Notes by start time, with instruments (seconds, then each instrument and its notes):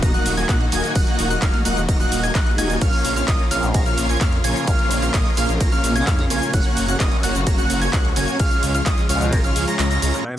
Already playing: string section D#3 F#3 A#3 F#4
0.02 detuned saw bass D#1, supersaw synth A#3 D#4 F#4 D#5 A#5, digital synth lead A#6, kick, closed hi-hat, ride, cabasa
0.14 supersaw synth A#3 D#4 F#4 D#5 F#5, digital synth lead F#6, closed hi-hat, cabasa
0.26 detuned saw bass D#1, open hi-hat, cabasa
0.37 supersaw synth A#3 D#4 F#4 D#5 G#5, digital synth lead G#6, closed hi-hat, cabasa
0.49 detuned saw bass A#1, supersaw synth A#3 D#4 F#4 F#5, digital synth lead F#6, kick, clap, closed hi-hat, ride, cabasa
0.61 closed hi-hat
0.72 detuned saw bass D#1, supersaw synth A#3 D#4 F#4 D#5 G#5, digital synth lead G#6, open hi-hat, cabasa
0.84 closed hi-hat, cabasa
0.95 detuned saw bass D#1, supersaw synth A#3 D#4 F#4 D#5 F#5, digital synth lead F#6, kick, closed hi-hat, ride, cabasa
1.07 closed hi-hat
1.19 detuned saw bass D#1, open hi-hat, cabasa
1.30 supersaw synth A#3 D#4 F#4 D#5 F#5, digital synth lead F#6, closed hi-hat, cabasa
1.42 detuned saw bass D#1, supersaw synth A#3 D#4 F#4, digital synth lead F6, kick, clap, closed hi-hat, ride, cabasa
1.54 closed hi-hat
1.65 detuned saw bass D#1, supersaw synth A#3 D#4 F#4 D#5 F#5, digital synth lead F#6, open hi-hat, cabasa
1.77 detuned saw bass D#1, closed hi-hat, cabasa
1.89 detuned saw bass D#1, supersaw synth A#3 D#4 F#4 D#5 A#5, digital synth lead A#6, kick, closed hi-hat, ride, cabasa
2.00 supersaw synth A#3 D#4 F#4 D#5 F#5, digital synth lead F#6, closed hi-hat, cabasa
2.12 detuned saw bass D#1, open hi-hat, cabasa
2.23 supersaw synth A#3 D#4 F#4 D#5 G#5, digital synth lead G#6, closed hi-hat, cabasa
2.35 detuned saw bass A#1, supersaw synth D#4 F#4 D#5 F#5, digital synth lead F#6, kick, clap, closed hi-hat, ride, cabasa
2.47 closed hi-hat
2.58 detuned saw bass D#1, supersaw synth A#3 D#4 F#4 D#5 G#5, digital synth lead G#6, open hi-hat, cabasa
2.70 closed hi-hat, cabasa
2.81 detuned saw bass A#1, string section C#3 F3 F4, supersaw synth A#3 C#4 F4 C#5 F5, digital synth lead F6, kick, closed hi-hat, ride, cabasa
2.93 closed hi-hat
3.05 detuned saw bass A#1, open hi-hat, cabasa
3.16 supersaw synth A#3 C#4 F4 C#5 F5, digital synth lead F6, closed hi-hat, cabasa
3.28 detuned saw bass A#1, supersaw synth A#3 C#4 F4, digital synth lead D#6, kick, clap, closed hi-hat, ride, cabasa
3.39 closed hi-hat
3.51 detuned saw bass A#1, supersaw synth A#3 C#4 F4 C#5 F5, digital synth lead F6, open hi-hat, cabasa
3.63 detuned saw bass A#1, closed hi-hat, cabasa
3.74 detuned saw bass A#1, supersaw synth A#3 C#4 F4 C#5 A#5, digital synth lead A#6, kick, closed hi-hat, ride, cabasa
3.86 supersaw synth A#3 C#4 F4 C#5 F5, digital synth lead F6, closed hi-hat, cabasa
3.98 detuned saw bass A#1, open hi-hat, cabasa
4.09 supersaw synth A#3 C#4 F4 C#5 G#5, digital synth lead G#6, closed hi-hat, cabasa
4.21 detuned saw bass F2, supersaw synth A#3 C#4 F4 C#5 F5, digital synth lead F6, kick, clap, closed hi-hat, ride, cabasa
4.32 closed hi-hat
4.44 detuned saw bass A#1, supersaw synth A#3 C#4 F4 C#5 G#5, digital synth lead G#6, open hi-hat, cabasa
4.56 closed hi-hat, cabasa
4.67 detuned saw bass A#1, supersaw synth A#3 C#4 F4 C#5 F5, digital synth lead F6, kick, closed hi-hat, ride, cabasa
4.79 closed hi-hat
4.91 detuned saw bass A#1, open hi-hat, cabasa
5.02 supersaw synth A#3 C#4 F4 C#5 F5, digital synth lead F6, closed hi-hat, cabasa
5.14 detuned saw bass A#1, supersaw synth A#3 C#4 F4 C#5 D#5, digital synth lead D#6, kick, clap, closed hi-hat, ride, cabasa
5.26 closed hi-hat
5.37 detuned saw bass A#1, supersaw synth A#3 C#4 F4 C#5 F5, digital synth lead F6, open hi-hat, cabasa
5.49 detuned saw bass A#1, closed hi-hat, cabasa
5.61 detuned saw bass A#1, supersaw synth A#3 C#4 F4 C#5 A#5, digital synth lead A#6, kick, closed hi-hat, ride, cabasa
5.72 supersaw synth A#3 C#4 F4 C#5 F5, digital synth lead F6, closed hi-hat, cabasa
5.84 detuned saw bass A#1, open hi-hat, cabasa
5.96 supersaw synth A#3 C#4 F4 C#5 G#5, digital synth lead G#6, closed hi-hat, cabasa
6.07 detuned saw bass F2, supersaw synth A#3 C#4 F4 C#5 F5, digital synth lead F6, kick, clap, closed hi-hat, ride, cabasa
6.19 closed hi-hat
6.30 detuned saw bass A#1, supersaw synth A#3 C#4 F4 C#5 G#5, digital synth lead G#6, open hi-hat, cabasa
6.42 closed hi-hat, cabasa
6.54 detuned saw bass F#1, string section F#3 F#4, supersaw synth A#3 F#4 F#5, digital synth lead F#6, kick, closed hi-hat, ride, cabasa
6.65 closed hi-hat
6.77 detuned saw bass F#1, open hi-hat, cabasa
6.88 supersaw synth A#3 C#4 F#4 C#5 F#5, digital synth lead F#6, closed hi-hat, cabasa
7.00 detuned saw bass F#1, supersaw synth A#3 C#4 F#4 C#5 D#5, digital synth lead D#6, kick, clap, closed hi-hat, ride, cabasa
7.12 closed hi-hat
7.23 detuned saw bass F#1, supersaw synth A#3 C#4 F#4 C#5 F#5, digital synth lead F#6, open hi-hat, cabasa
7.35 detuned saw bass F#1, closed hi-hat, cabasa
7.47 detuned saw bass F#1, supersaw synth A#3 C#4 F#4 C#5 A#5, digital synth lead A#6, kick, closed hi-hat, ride, cabasa
7.58 supersaw synth A#3 C#4 F#4 C#5 F#5, digital synth lead F#6, closed hi-hat, cabasa
7.70 detuned saw bass F#1, open hi-hat, cabasa
7.82 supersaw synth A#3 C#4 F#4 C#5 G#5, digital synth lead G#6, closed hi-hat, cabasa
7.93 detuned saw bass C#2, supersaw synth A#3 C#4 F#4 C#5 F#5, digital synth lead F#6, kick, clap, closed hi-hat, ride, cabasa
8.05 closed hi-hat
8.16 detuned saw bass F#1, supersaw synth A#3 C#4 F#4 C#5 G#5, digital synth lead G#6, open hi-hat, cabasa
8.28 closed hi-hat, cabasa
8.40 detuned saw bass C#2, string section F3 G#3 F4, supersaw synth G#3 C#4, digital synth lead F6, kick, closed hi-hat, ride, cabasa
8.51 closed hi-hat, cabasa
8.63 detuned saw bass C#2, open hi-hat, cabasa
8.74 supersaw synth G#3 C#4 F4 C#5 F5, digital synth lead F6, closed hi-hat, cabasa
8.86 detuned saw bass C#2, supersaw synth G#3 C#4 F4 C#5 D#5, digital synth lead D#6, kick, clap, closed hi-hat, ride, cabasa
8.98 closed hi-hat, cabasa
9.09 detuned saw bass C#2, supersaw synth G#3 C#4 F4 C#5 F5, digital synth lead F6, open hi-hat, cabasa
9.21 detuned saw bass C#2, closed hi-hat, cabasa
9.33 detuned saw bass G#1, supersaw synth G#3 C#4 F4 C#5 A#5, digital synth lead A#6, kick, closed hi-hat, ride, cabasa
9.44 supersaw synth G#3 C#4 F4 C#5 F5, digital synth lead F6, closed hi-hat, cabasa
9.56 detuned saw bass C#2, open hi-hat, cabasa
9.68 supersaw synth G#3 C#4 F4 C#5 A#5, digital synth lead A#6, closed hi-hat, cabasa
9.79 detuned saw bass C#2, supersaw synth G#3 C#4 F4 C#5 A#5, digital synth lead A#6, clap, closed hi-hat, ride, cabasa
9.91 supersaw synth G#3 C#4 F4 C#5 A#5, digital synth lead A#6, closed hi-hat, cabasa
10.02 detuned saw bass C#2, supersaw synth G#3 C#4 F4 C#5 A#5, digital synth lead A#6, open hi-hat, cabasa
10.14 closed hi-hat, cabasa